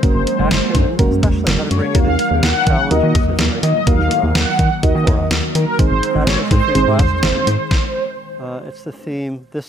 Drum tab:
HH |xxxxxxxx|xxxxxxxx|xxxxxxxx|xxxxxxxx|
SD |--o---o-|--o---o-|--o---o-|--o---o-|
T2 |-----o--|-----o--|-----o--|-----o--|
BD |o--ooo--|o--o-o--|o--ooo--|o--o-o--|

HH |--------|
SD |o-------|
T2 |--------|
BD |o-------|